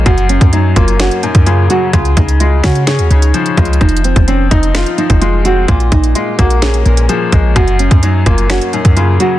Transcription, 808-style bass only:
\new Staff \with { instrumentName = "808-style bass" } { \clef bass \time 4/4 \key ges \lydian \tempo 4 = 128 ges,,8. ges,8. ges,,8. r8 ges,8. r8 | des,8 des,4 des8. ees,16 des,8 r8 des,8 | f,,8. f,,8. f,,8. r8 f,,4~ f,,16 | bes,,8 bes,,8 r8 bes,,4 bes,,8 r8 bes,,8 |
ges,,8. ges,8. ges,,8. r8 ges,8. r8 | }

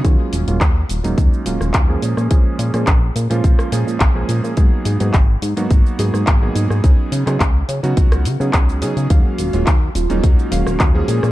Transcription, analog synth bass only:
\new Staff \with { instrumentName = "Analog synth bass" } { \clef bass \time 4/4 \key ees \minor \tempo 4 = 106 ees,16 r16 ees,,16 ees,,16 ees,8 ees,,16 ees,,16 ees,16 r16 ees,,16 ees,,16 ees,8 bes,16 bes,16 | bes,,16 r16 bes,16 bes,16 bes,,8 bes,16 bes,16 bes,,16 r16 bes,16 bes,16 bes,,8 bes,16 bes,16 | aes,,16 r16 aes,16 aes,16 aes,,8 aes,16 aes,16 aes,,16 r16 aes,16 aes,16 aes,,8 aes,16 aes,16 | des,16 r16 des16 des16 des,8 des16 des16 des,8 des16 des16 des,8 des16 des16 |
ees,16 r16 ees,,16 ees,,16 ees,8 ees,,16 ees,,16 ees,16 r16 ees,,16 ees,,16 ees,8 bes,16 bes,16 | }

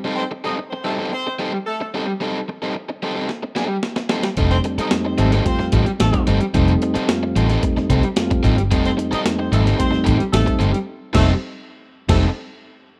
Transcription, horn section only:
\new Staff \with { instrumentName = "Horn section" } { \time 4/4 \key f \mixolydian \tempo 4 = 111 r16 <c' c''>16 r16 <ees' ees''>16 r16 <c' c''>16 <a a'>16 r16 <c' c''>8 r8 <a a'>8 r8 | r1 | r16 <c' c''>16 r16 <ees' ees''>16 r16 <c' c''>16 <a a'>16 r16 <c' c''>8 r8 <a a'>8 r8 | r1 |
r16 <c' c''>16 r16 <ees' ees''>16 r16 <c' c''>16 <a a'>16 r16 <c' c''>8 r8 <a a'>8 r8 | r8 <a a'>8 r4 r16 <a a'>8 r4 r16 | }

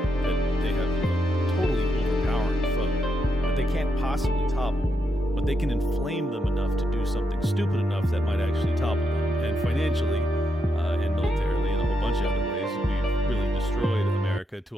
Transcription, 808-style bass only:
\new Staff \with { instrumentName = "808-style bass" } { \clef bass \time 4/4 \key g \minor \tempo 4 = 150 f,,2~ f,,8 f,4. | f,,4. f,,2~ f,,8 | f,,2~ f,,8 f,,4. | g,,4. g,,4. r4 |
g,,2~ g,,8 g,4. | ees,4. ees,2~ ees,8 | ees,2~ ees,8 ees,4. | g,,4. g,,4. r4 |
g,,2~ g,,8 g,4. | }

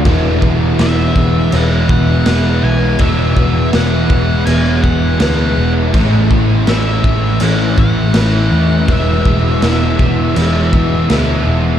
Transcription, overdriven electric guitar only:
\new Staff \with { instrumentName = "Overdriven electric guitar" } { \clef bass \time 4/4 \key e \major \tempo 4 = 82 <e, b, e gis b e'>4 <e gis b e'>4 <e, b, e gis b e'>4 <e gis b e'>4 | <e, b, e gis b e'>4 <e gis b e'>4 <e, b, e gis b e'>4 <e gis b e'>4 | <a, e a cis' e'>4 <e a cis' e'>4 <a, e a cis' e'>4 <e a cis' e'>4 | <e, b, e gis b e'>4 <e gis b e'>4 <e, b, e gis b e'>4 <e gis b e'>4 | }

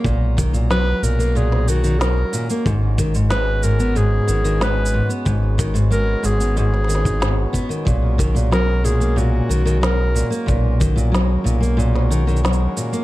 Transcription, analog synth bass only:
\new Staff \with { instrumentName = "Analog synth bass" } { \clef bass \time 4/4 \key b \major \tempo 4 = 92 b,,4. b,,2 r8 | gis,,2~ gis,,8 gis,,4 r8 | gis,,4. gis,,2 r8 | b,,2~ b,,8 b,,4 r8 |
b,,4. b,,2 r8 | }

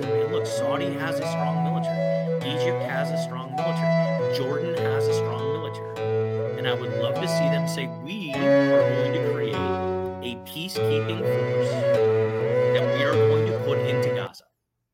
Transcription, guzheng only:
\new Staff \with { instrumentName = "Guzheng" } { \clef bass \time 2/4 \tempo 4 = 101 a,2 | e2 | b,2 | e2 |
a,8 e8 a4 | a,2 | e2 | cis2 |
fis2 | a,2 | a,2 | a,2 | }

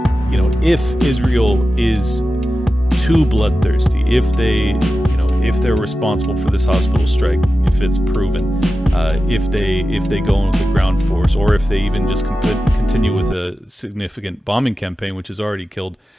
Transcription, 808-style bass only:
\new Staff \with { instrumentName = "808-style bass" } { \clef bass \time 4/4 \key b \minor \tempo 4 = 126 b,,2~ b,,8 b,,4.~ | b,,4. b,,4 b,,8. fis,16 b,,8 | b,,2~ b,,8 b,,4. | d8. b,,8. b,,4 b,,8. d,16 b,,8 |
fis,,2~ fis,,8 fis,,4.~ | fis,,4. fis,,4 fis,,8. cis,16 fis,,8 | e,,2~ e,,8 e,,8. gis,16. e,,16. | }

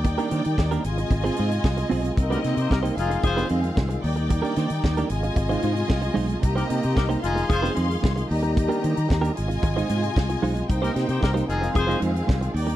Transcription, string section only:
\new Staff \with { instrumentName = "String section" } { \time 4/4 \key f \dorian \tempo 4 = 113 <ees' d'' g''>4. <f' ees'' aes''>2~ <f' ees'' aes''>8 | <c' bes' ees''>4. <c' aes' f''>2 <ees' d'' g''>8~ | <ees' d'' g''>4. <f' ees'' aes''>2~ <f' ees'' aes''>8 | <g' ees'' bes''>4. <aes' f'' c'''>2 <g' ees'' bes''>8~ |
<g' ees'' bes''>4. <f' ees'' aes''>2~ <f' ees'' aes''>8 | <ees' c'' g''>4. <c' aes' f''>2 <ees' d'' g''>8 | }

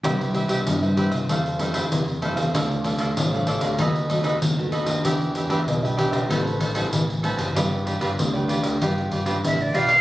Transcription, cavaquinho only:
\new Staff \with { instrumentName = "Cavaquinho" } { \time 4/4 \key c \major \tempo 4 = 96 <g' b' c'' e''>8 <g' b' c'' e''>16 <g' b' c'' e''>16 r16 <b' c'' e''>16 <g' b' c'' e''>16 <b' c'' e''>16 <a' c'' f''>8 <e' a' c'' f''>16 <e' a' c'' f''>16 r8 <e' a' c'' f''>16 <a' c'' f''>16 | <d' a' d'' f''>8 <d' a' d'' f''>16 <d' a' d'' f''>16 r16 <a' d'' f''>16 <d' a' d'' f''>16 <a' d'' f''>16 <dis' a' b' dis''>8 <dis' a' b' dis''>16 <dis' a' b' dis''>16 r8 <dis' a' b' dis''>16 <a' b' dis''>16 | <d' g' b' e''>8 <d' g' b' e''>16 <d' g' b' e''>16 r16 <g' b' e''>16 <d' g' b' e''>16 <g' b' e''>16 <a' b' c'' a''>8 <a' b' c'' a''>16 <a' b' c'' a''>16 r8 <a' b' c'' a''>16 <b' c'' a''>16 | <f' g' b' d''>8 <f' g' b' d''>16 <f' g' b' d''>16 r16 <g' b' d''>16 <f' g' b' d''>16 <g' b' d''>16 <f' g' b' d''>8 <f' g' b' d''>16 <f' g' b' d''>16 r8 <f' g' b' d''>16 <g' b' d''>16 | }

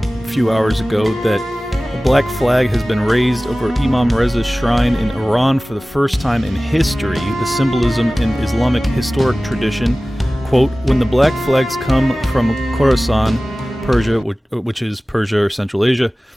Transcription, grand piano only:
\new Staff \with { instrumentName = "Grand piano" } { \clef bass \time 6/8 \key des \major \tempo 4. = 59 bes8 f'8 bes8 f'8 bes8 f'8 | aes8 aes8 aes8 aes8 aes8 aes8 | ges8 ges8 ges8 ges8 ges8 ges8 | des8 des8 des8 des8 des8 des8 |
aes,8 des8 des8 des8 des8 des8 | c8 c8 c8 c8 c8 c8 | c8 c8 c8 c8 c8 c8 | }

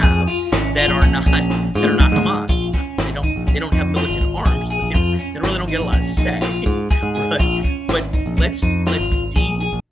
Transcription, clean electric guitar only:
\new Staff \with { instrumentName = "Clean electric guitar" } { \time 5/4 \key bes \minor \tempo 4 = 122 aes'8 f'8 des'8 f'8 des'8 des'4 f'8 ees'4 | f'8 des'4 ees'8 des'8 ees'8 f'4 aes'8 aes'8 | f'8 des'4 ees'8 des'8 ees'8 f'4 aes'8 aes'8 | f'8 des'4 ees'8 des'8 ees'8 f'4 aes'8 aes'8 | }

